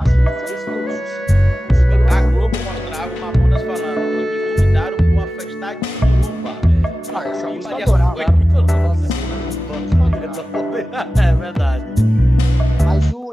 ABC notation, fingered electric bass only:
X:1
M:4/4
L:1/16
Q:1/4=73
K:Bm
V:1 name="Fingered electric bass" clef=bass
B,,, z4 z F,,, z B,,,4 F,,,4 | B,,, z4 z F,,, z E,, z4 B,,, z2 | E,, z4 z B,,, z E,,4 B,,,4 | E,, z4 z B,,, z3 A,, B,,,3 D,,2 |]